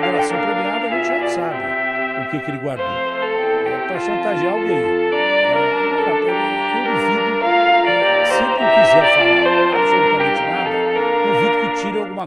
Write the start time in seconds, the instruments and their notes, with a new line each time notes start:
Already playing: cello D3, viola D4, violin A4
0.02 violin F5
0.18 violin G5
0.31 cello A#2, violin A#4 F5
0.90 cello B2, viola F4, violin G#4 E5
1.22 violin D5
1.52 cello C3, viola C4, violin G4 E5
2.77 cello F2, viola A3, violin C5 F5
3.07 viola A3, violin F5
3.22 violin A4
3.37 cello E2, viola C4, violin G5
3.66 viola C4, violin G4 G5
3.94 cello F2, violin F4 A5, viola F4
4.26 viola F4, violin A5
4.53 cello F2, viola F4, violin A4 A5
4.83 viola F4, violin A5
5.12 cello G2, viola D4, violin D5 A#5
5.41 viola D4, violin A#5
5.55 violin A#4
5.70 cello F#2, viola D4, violin A5
5.98 viola D4, violin A4 A5
6.28 cello G2, viola D4, violin G4 A#5
6.57 viola D4, violin A#5
6.85 cello G2, viola D4, violin A#4 A#5
7.14 viola D4, violin A#5
7.43 cello D2, viola F4, violin F5 A#5
7.72 viola F4, violin A#5
7.86 violin D5
8.01 cello D#2, viola G4, violin A#5
8.30 viola G4, violin C5 A#5
8.58 cello E2, viola G4, violin E5 A#5
8.89 viola G4, violin A#5
9.03 violin D5
9.17 cello F2, viola F4, violin A5
9.45 viola F4, violin C5 A5
9.74 cello G2, viola D4, violin A#4 A#5
10.20 violin G4
10.36 cello F2, viola D#4, violin F5
10.65 violin A4
10.96 cello A#2, viola D4, violin A#4 F5